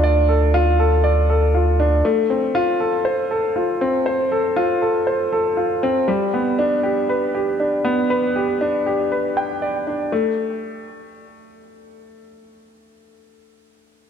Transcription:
X:1
M:4/4
L:1/8
Q:1/4=119
K:Gmix
V:1 name="Grand piano"
d A F A d A F D | A, C F A c A F C | c A F A c A F C | G, B, D G B G D B, |
B G D G B g d D | A, z6 z | z8 |]
V:2 name="Analog synth bass" clef=bass
D,,8 | z8 | z8 | z8 |
z8 | z8 | z8 |]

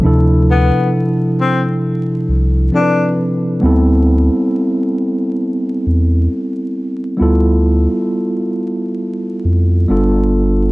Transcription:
X:1
M:4/4
L:1/16
Q:"Swing 16ths" 1/4=67
K:Ddor
V:1 name="Tine electric piano"
[C,F,DEA]12 [F,CDEAB]4 | [G,B,CEA]16 | [G,B,EFA]12 [G,B,DFA]4 |]
V:2 name="Tenor saxophone"
z2 B,2 z2 C z4 z D2 z2 | z16 | z16 |]
V:3 name="Sub bass" clef=bass
D,,3 z6 z C,,2 z4 | D,,3 z6 z E,,2 z4 | D,,3 z6 z F,,2 G,,,4 |]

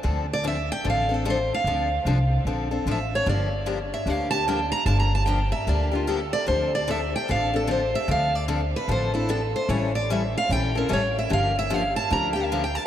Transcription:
X:1
M:4/4
L:1/16
Q:"Swing" 1/4=149
K:Dm
V:1 name="Steel-string acoustic guitar"
z2 d2 e2 g2 f2 A2 c2 f2- | f8 z4 e2 ^c2 | d6 e2 f2 a2 g2 b2 | (3a2 b2 a2 g2 e2 d2 F2 A2 d2 |
c2 d2 e2 g2 f2 A2 c2 e2 | f2 d2 z2 =B2 c2 E2 A2 c2 | ^c2 d2 e2 f2 g2 B2 c2 e2 | f2 e2 f2 a2 b2 g e f g a z |]
V:2 name="Steel-string acoustic guitar"
[D,F,CDA]2 z2 [D,F,CDA]2 z2 [D,F,CDA]2 [CDA]2 [D,F,CDA]2 z2 | [D,F,CDA]2 z2 [D,F,CDA]2 z2 [D,F,CDA]2 [CDA]2 [D,F,CDA]2 z2 | [D,F,B,DG]2 z2 [D,F,B,DG]2 z2 [D,F,B,DG]2 [B,DG]2 [D,F,B,DG]2 z2 | [D,F,B,DG]2 z2 [D,F,B,DG]2 z2 [D,F,B,DG]2 [B,DG]2 [D,F,B,DG]2 z2 |
[D,F,CDA]2 z2 [D,F,CDA]2 z2 [D,F,CDA]2 [CDA]2 [D,F,CDA]2 z2 | [D,F,CDA]2 z2 [D,F,CDA]2 z2 [D,F,CDA]2 [CDA]2 [D,F,CDA]2 z2 | [E,G,^CEA]2 z2 [E,G,CEA]2 z2 [E,G,CEA]2 [CEA]2 [E,G,CEA]2 z2 | [D,F,B,DG]2 z2 [D,F,B,DG]2 z2 [D,F,B,DG]2 [B,DG]2 [D,F,B,DG]2 z2 |]
V:3 name="Upright bass" clef=bass
D,,8 A,,,8 | D,,4 C,,4 B,,,4 A,,,4 | G,,,8 D,,8 | G,,,8 D,,8 |
D,,8 A,,,8 | D,,8 A,,,8 | A,,,8 B,,,4 A,,,4 | G,,,8 D,,8 |]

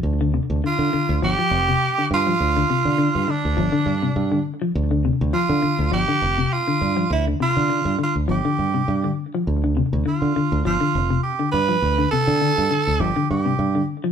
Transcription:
X:1
M:4/4
L:1/16
Q:"Swing 16ths" 1/4=102
K:Ddor
V:1 name="Tenor saxophone"
z4 F4 G6 F2- | F6 D8 z2 | z4 F4 G4 F4 | E2 F4 F2 G6 z2 |
z4 F4 F4 G2 B2- | B2 A6 G2 G4 z2 |]
V:2 name="Clean electric guitar" clef=bass
z D, C,2 D,2 D,2 F, F,2 C,2 D,2 F, | z D, C,2 D,2 D,2 F, D,2 C,2 D,2 F, | z D, C,2 F,2 D,2 F, D,2 C,2 D,2 F, | z D, C,2 D,2 D,2 F, D,2 C,2 D,2 F, |
z D, C,2 D,2 D,2 F, D,2 C,2 D,2 F, | z D, C,2 D,2 D,2 F, D,2 C,2 D,2 F, |]
V:3 name="Fingered electric bass" clef=bass
D,,3 D,, z D, z D,, G,,, z F,,,2 z2 G,,2 | D,,2 z D,2 G,, z D,, G,,, z G,,2 G,,2 z2 | D,,3 D,, z D, z D,, G,,, z F,,,2 z2 G,,2 | D,,2 z D,2 G,, z D,, G,,, z G,,2 G,,2 z2 |
D,,3 D,, z D, z D,, G,,, z F,,,2 z2 G,,2 | D,,2 z D,2 G,, z D,, G,,, z G,,2 G,,2 z2 |]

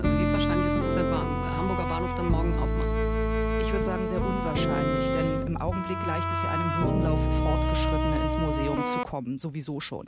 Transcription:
X:1
M:4/4
L:1/16
Q:"Swing" 1/4=53
K:Flyd
V:1 name="Tenor saxophone"
D2 C2 B,4 A,6 B,2 | C3 z E4 ^D6 B,2 |]
V:2 name="Upright piano"
z2 [C,F,G,A,E]6 [A,DF]8 | [E,^F,A,CE]8 [^D,G,A,B,=d]8 |]
V:3 name="Upright bass" clef=bass
F,,,8 A,,,4- (3A,,,2 G,,,2 F,,,2 | ^F,,,4 ^F,,4 B,,,6 z2 |]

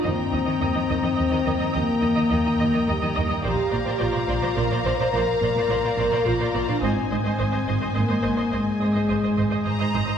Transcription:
X:1
M:3/4
L:1/16
Q:1/4=106
K:Bbmix
V:1 name="Violin section"
z12 | z12 | z12 | z12 |
z12 | z8 b4 |]
V:2 name="Violin section"
[gb]12- | [gb]12 | [fb]12- | [fb]12 |
a12- | a8- a2 z2 |]
V:3 name="Viola section"
e z e e e e e e e e e e | e z e e e e e e e e e e | [cd] z [cd] [cd] [cd] [cd] [cd] [cd] [cd] [cd] [cd] [cd] | [cd] z [cd] [cd] [cd] [cd] [cd] [cd] [cd] [cd] [cd] [cd] |
[ce] z [ce] [ce] [ce] [ce] [ce] [ce] [ce] [ce] [ce] [ce] | [ce] z [ce] [ce] [ce] [ce] [ce] [ce] [ce] [ce] [ce] [ce] |]
V:4 name="French horn section"
C12 | B,8 G,2 z2 | G4 F4 B2 c c | B8 F3 D |
C8 B,4 | A,8- A,2 z2 |]
V:5 name="Cello section" clef=bass
E, z E, E, E, E, E, E, E, E, E, E, | E, z E, E, E, E, E, E, E, E, E, E, | B,, z B,, B,, B,, B,, B,, B,, B,, B,, B,, B,, | B,, z B,, B,, B,, B,, B,, B,, B,, B,, B,, B,, |
A,, z A,, A,, A,, A,, A,, A,, A,, A,, A,, A,, | A,, z A,, A,, A,, A,, A,, A,, A,, A,, A,, A,, |]
V:6 name="Double bass section" clef=bass
E,, z E,, z E,, z E,, z E,, z E,, z | E,, z E,, z E,, z E,, z E,, z E,, z | B,,, z B,,, z B,,, z B,,, z B,,, z B,,, z | B,,, z B,,, z B,,, z B,,, z B,,, z B,,, z |
A,,, z A,,, z A,,, z A,,, z A,,, z A,,, z | A,,, z A,,, z A,,, z A,,, z A,,, z A,,, z |]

